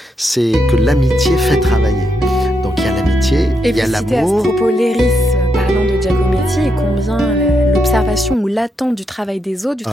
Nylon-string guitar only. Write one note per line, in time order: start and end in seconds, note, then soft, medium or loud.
0.54 1.06 B4 loud
1.10 1.25 B4 medium
1.25 1.52 F#4 medium
1.52 1.57 G4 medium
1.66 2.21 G4 medium
2.22 2.77 F#4 medium
2.78 3.03 E4 medium
3.06 4.48 E4 medium
4.44 4.98 F#4 medium
4.99 5.54 B4 medium
5.54 5.68 A4 medium
5.69 6.09 G4 medium
6.10 6.38 F#4 medium
6.38 6.78 E4 medium
6.78 6.89 D4 medium
7.19 7.77 D4 medium
7.75 8.35 F#4 medium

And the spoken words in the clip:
c'est que l'amitié fait travailler. Donc il y a l'amitié, il y a l'amour. Et à ce propos Léris, parlant de Giacometti, et combien l'observation ou l'attente du travail des autres, du ah.